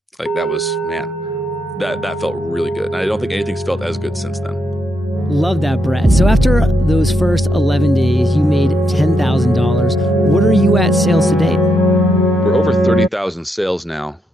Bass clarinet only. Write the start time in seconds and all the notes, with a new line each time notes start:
0.27 E3
1.25 D3
2.22 C#3
3.67 B2
4.16 C#3
5.11 D3
5.58 E3
7.98 E3
8.91 D3
9.87 C#3
10.80 E3
11.77 F#3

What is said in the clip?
Like that was man, that that felt really good, and I don't think anything's felt as good since then. Love that, Brett. So after those first eleven days, you made ten thousand dollars. What are you at sales to date? We're over thirty thousand sales now.